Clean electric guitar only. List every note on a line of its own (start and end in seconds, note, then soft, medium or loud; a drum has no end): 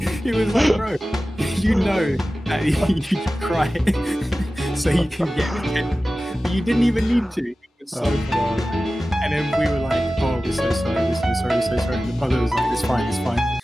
0.22 muted clean electric guitar stroke soft
0.33 0.48 A3 medium
0.33 0.48 E4 medium
0.33 0.47 G#4 medium
0.48 muted clean electric guitar stroke medium
0.59 0.75 A3 medium
0.59 0.75 E4 medium
0.59 0.73 G#4 medium
0.74 muted clean electric guitar stroke soft
0.87 muted clean electric guitar stroke soft
1.01 1.12 A3 soft
1.01 1.11 E4 medium
1.01 1.11 G#4 medium
1.27 muted clean electric guitar stroke soft
1.39 1.54 A3 medium
1.39 1.54 E4 medium
1.39 1.53 G#4 medium
1.54 muted clean electric guitar stroke soft
1.66 muted clean electric guitar stroke soft
1.81 1.92 A3 medium
1.81 1.92 E4 medium
1.81 1.94 A4 medium
1.93 2.05 A3 medium
1.93 2.05 E4 medium
1.93 2.06 G#4 medium
2.08 muted clean electric guitar stroke soft
2.35 muted clean electric guitar stroke soft
2.46 2.62 A3 medium
2.46 2.62 E4 medium
2.46 2.61 G#4 loud
2.62 muted clean electric guitar stroke soft
2.74 2.89 A3 medium
2.74 2.89 E4 medium
2.74 2.87 G#4 medium
2.89 muted clean electric guitar stroke soft
3.00 muted clean electric guitar stroke soft
3.15 3.25 A3 medium
3.15 3.24 E4 medium
3.15 3.24 G#4 medium
3.27 muted clean electric guitar stroke soft
3.41 3.51 A3 medium
3.41 3.52 E4 medium
3.41 3.53 G#4 medium
3.52 3.65 A3 medium
3.52 3.65 E4 medium
3.52 3.66 G#4 medium
3.68 muted clean electric guitar stroke soft
3.79 muted clean electric guitar stroke soft
3.94 4.04 D4 medium
3.94 4.05 F#4 medium
3.94 4.06 B4 medium
4.05 4.18 D4 medium
4.05 4.18 F#4 medium
4.05 4.19 A4 medium
4.21 muted clean electric guitar stroke soft
4.47 muted clean electric guitar stroke soft
4.58 4.79 D4 medium
4.58 4.73 F#4 medium
4.58 4.72 A4 medium
4.73 muted clean electric guitar stroke soft
4.84 5.00 D4 medium
4.84 5.00 F#4 medium
4.84 4.98 A4 medium
4.99 muted clean electric guitar stroke soft
5.11 muted clean electric guitar stroke soft
5.26 5.37 D4 soft
5.26 5.37 F#4 medium
5.26 5.36 A4 medium
5.38 muted clean electric guitar stroke soft
5.53 muted clean electric guitar stroke soft
5.64 5.79 D4 medium
5.64 5.78 F#4 medium
5.64 5.78 A4 medium
5.79 5.89 D4 medium
5.79 5.90 F#4 medium
5.79 5.89 A4 medium
5.91 muted clean electric guitar stroke soft
6.05 6.15 D4 medium
6.05 6.16 F#4 medium
6.05 6.18 B4 medium
6.16 6.30 D4 medium
6.16 6.30 F#4 medium
6.16 6.30 A4 medium
6.32 muted clean electric guitar stroke soft
6.59 muted clean electric guitar stroke soft
6.70 6.86 D4 medium
6.70 6.86 F#4 medium
6.70 6.84 A4 medium
6.85 muted clean electric guitar stroke soft
8.04 8.20 A3 medium
8.04 8.19 E4 medium
8.04 8.18 G#4 medium
8.19 muted clean electric guitar stroke soft
8.30 8.43 A3 medium
8.30 8.44 E4 medium
8.30 8.44 G#4 medium
8.46 8.56 A3 soft
8.46 8.56 E4 medium
8.46 8.56 A4 medium
8.58 muted clean electric guitar stroke soft
8.72 8.83 A3 medium
8.72 8.84 E4 medium
8.72 8.85 G#4 medium
8.84 8.97 A3 medium
8.84 8.97 E4 medium
8.84 8.98 G#4 medium
8.99 muted clean electric guitar stroke medium
9.26 muted clean electric guitar stroke medium
9.37 9.53 A3 medium
9.37 9.52 E4 medium
9.37 9.52 A4 medium
9.52 muted clean electric guitar stroke soft
9.64 muted clean electric guitar stroke soft
9.79 muted clean electric guitar stroke soft
9.91 10.07 A3 medium
9.91 10.07 E4 loud
9.91 10.05 G#4 loud
10.07 muted clean electric guitar stroke soft
10.17 10.33 A3 medium
10.17 10.33 E4 medium
10.17 10.31 G#4 loud
10.32 muted clean electric guitar stroke soft
10.44 10.56 A3 medium
10.44 10.57 E4 medium
10.44 10.57 G#4 medium
10.59 10.70 A3 soft
10.59 10.69 E4 medium
10.59 10.69 A4 medium
10.71 muted clean electric guitar stroke medium
10.85 10.96 A3 medium
10.85 10.97 E4 medium
10.85 10.98 G#4 medium
10.97 11.10 A3 medium
10.97 11.10 E4 medium
10.97 11.11 G#4 medium
11.12 muted clean electric guitar stroke soft
11.39 muted clean electric guitar stroke medium
11.50 11.66 A3 medium
11.50 11.66 E4 medium
11.50 11.66 A4 medium
11.66 muted clean electric guitar stroke soft
11.77 muted clean electric guitar stroke soft
11.92 12.02 A3 medium
11.92 12.03 E4 medium
11.92 12.04 G#4 medium
12.04 muted clean electric guitar stroke soft
12.19 muted clean electric guitar stroke soft
12.30 12.46 D4 medium
12.30 12.45 F#4 medium
12.30 12.44 A4 loud
12.45 muted clean electric guitar stroke soft
12.57 12.69 D4 medium
12.57 12.70 F#4 medium
12.57 12.70 A4 medium
12.72 12.82 D4 medium
12.72 12.82 F#4 medium
12.72 12.82 B4 medium
12.84 muted clean electric guitar stroke soft
12.98 13.09 D4 medium
12.98 13.10 F#4 medium
12.98 13.11 A4 medium
13.10 13.22 D4 medium
13.10 13.23 F#4 medium
13.10 13.23 A4 medium
13.25 muted clean electric guitar stroke soft
13.52 muted clean electric guitar stroke soft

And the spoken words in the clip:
He was like, bro, you know that you just cry so you can get attention. But you didn't even need to. It was so oh, fucking And then we were like, oh, we're so sorry, we're so sorry, so sorry. And the mother was like, it's fine, it's fine.